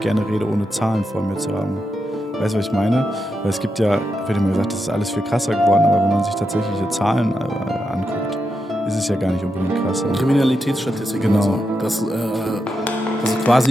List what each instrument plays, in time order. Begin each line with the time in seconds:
Already playing: nylon-string guitar C3 G3 C4 E4 C5
0.15 nylon-string guitar E3 G3 C4 E4 B4
0.35 nylon-string guitar A4
0.56 muted nylon-string guitar stroke
0.70 nylon-string guitar C5
0.75 nylon-string guitar G3 C4 E4 B4
0.94 nylon-string guitar C5
1.15 nylon-string guitar G3 C4 E4
1.35 nylon-string guitar D3 A3 D4 F4 A4
1.55 nylon-string guitar A3 D4 F4
1.75 nylon-string guitar D3 A3 D4 F4
1.93 nylon-string guitar A#4
2.13 nylon-string guitar A4, muted nylon-string guitar stroke
2.34 nylon-string guitar A2 A3 D4 F4 D5
2.54 nylon-string guitar E5
2.73 nylon-string guitar A3 D4 F4 F5
2.92 nylon-string guitar G2 D3 G3 A#3 D4 G4 E5
3.13 nylon-string guitar G3 A#3 D4 G4 E5
3.32 nylon-string guitar G3 A#3 D4 G4 D5
3.53 nylon-string guitar C#5
3.73 muted nylon-string guitar stroke
3.84 nylon-string guitar D3 G3 A#3 D4 G4
3.88 nylon-string guitar D3 G3 A#3 D4 G4
3.93 nylon-string guitar G2 D3 G3 A#3 D4 G4 D5
4.13 nylon-string guitar G3 A#3 D4 G4 E5
4.33 nylon-string guitar G3 A#3 D4 G4 D5
4.46 nylon-string guitar D5
4.52 nylon-string guitar A#2 D3 A#3 D4 F4 C#5
4.72 nylon-string guitar A#3 D4 F4
4.92 nylon-string guitar A#3 D4 F4
5.13 nylon-string guitar D5
5.31 nylon-string guitar C#5, muted nylon-string guitar stroke
5.43 nylon-string guitar D3 A#3 D4 F4
5.47 nylon-string guitar D3 A#3 D4 F4
5.52 nylon-string guitar A#2 D3 F3 A#3 D4 F4 F5
5.71 nylon-string guitar D3 A3 A#3 D4
5.92 nylon-string guitar A#3 D4 F4 E5
6.11 nylon-string guitar C4 D5, muted nylon-string guitar stroke
6.32 nylon-string guitar G3 C4 E4 G4
6.42 nylon-string guitar E3 G3 C4 E4
6.47 nylon-string guitar E3 G3 C4 E4
6.51 nylon-string guitar C3 E3 G3 C4 E4 C5
6.72 nylon-string guitar B4
6.90 nylon-string guitar C3 E3 G3 C4 E4 G4
7.10 nylon-string guitar G3 C5
7.30 nylon-string guitar E5, muted nylon-string guitar stroke
7.50 nylon-string guitar G3 C4 E4 G5
7.69 nylon-string guitar D3 F5, muted nylon-string guitar stroke
7.89 nylon-string guitar A3 D4 F4 D5
7.97 nylon-string guitar D3 A3 D4 F4
8.01 nylon-string guitar D3 A3 D4 F4
8.06 nylon-string guitar D3 A3 D4 F4 E5
8.11 nylon-string guitar D3 A3 D4 F4
8.29 nylon-string guitar D5
8.50 nylon-string guitar D3 A3 D4 F4
8.69 nylon-string guitar A2 E5
8.88 nylon-string guitar D5, muted nylon-string guitar stroke
9.08 nylon-string guitar A3 D4 F4 D5
9.29 nylon-string guitar G3 C#5, muted nylon-string guitar stroke
9.55 nylon-string guitar D3 G3 A#3 D4 G4
9.59 nylon-string guitar D3 G3 A#3 D4 G4
9.64 nylon-string guitar D3 G3 A#3 D4 G4
9.68 nylon-string guitar G2 D3 G3 A#3 D4 G4 A#4
9.89 nylon-string guitar A4
10.08 nylon-string guitar G2 D3 G3 A#3 D4 G4
10.28 nylon-string guitar D3 G3 A#3 D4 G4 A#4
10.48 nylon-string guitar G4, muted nylon-string guitar stroke
10.68 nylon-string guitar G3 A#3 D4 G4 A4
10.87 nylon-string guitar A2 E4, muted nylon-string guitar stroke
11.08 nylon-string guitar E4
11.14 nylon-string guitar E3 A3 C#4 E4
11.19 nylon-string guitar E3 A3 C#4 E4
11.23 nylon-string guitar E3 A3 C#4 E4
11.28 nylon-string guitar A2 E3 A3 C#4 E4
11.47 nylon-string guitar E4
11.67 nylon-string guitar A2 E3 A3 C#4 E4
11.86 nylon-string guitar E3 A3 C#4 E4
12.07 nylon-string guitar E4, muted nylon-string guitar stroke
12.27 nylon-string guitar A3 C#4 E4
12.46 nylon-string guitar D3 F3 A3 D4 E4, muted nylon-string guitar stroke
12.66 nylon-string guitar A3 D4 E4 F4 A4
12.72 nylon-string guitar A3 E4 F4 A4
12.77 nylon-string guitar A3 E4 F4 A4
12.81 nylon-string guitar A3 E4 F4 A4
12.86 nylon-string guitar D3 A3 E4 F4 A4, clap
13.07 clap
13.17 nylon-string guitar A3 E4 F4 A4
13.22 nylon-string guitar A3 E4 F4 A4
13.26 nylon-string guitar D3 A3 E4 F4 A4, muted nylon-string guitar stroke, clap
13.46 clap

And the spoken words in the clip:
gerne rede, ohne Zahlen vor mir zu haben. Weißt du, was ich meine? Weil es gibt ja, wird immer gesagt, das ist alles viel krasser geworden, aber wenn man sich tatsächliche Zahlen äh, anguckt, ist es ja gar nicht unbedingt krasser. Kriminalitätsstatistik, genau. Also, das, äh, das ist quasi